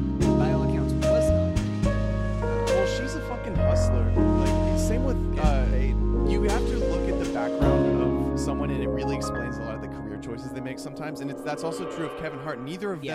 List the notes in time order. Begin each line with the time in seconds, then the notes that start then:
Already playing: C2 F#3 A3 C#4 D#4
0.20 C#2 C3 F3 G#3, brush sweep, snare
0.25 D#4
1.01 D#5, snare, hi-hat pedal
1.28 F2
1.55 G#2, snare
1.82 G#1 C#5, brush sweep, snare
2.42 A#4
2.67 C5, snare, hi-hat pedal
3.53 F1, brush sweep
3.58 D#5
4.16 F3 G#3 D#4
4.45 snare, hi-hat pedal
5.44 G#1, brush sweep, snare
6.01 F4
6.14 A#3 C#4 F4
6.25 G#4
6.48 A#4, snare, hi-hat pedal
6.81 C5
7.11 C#5
7.23 muted upright bass stroke, snare
7.36 D#5
7.61 C#2 C3 C#3 G#3 D#4 F4, kick, crash
7.65 C#5
8.40 cymbal swell
8.78 G#4
8.86 C5
8.93 D#5
9.03 G#5
9.13 C6
9.23 D#6
9.35 G#6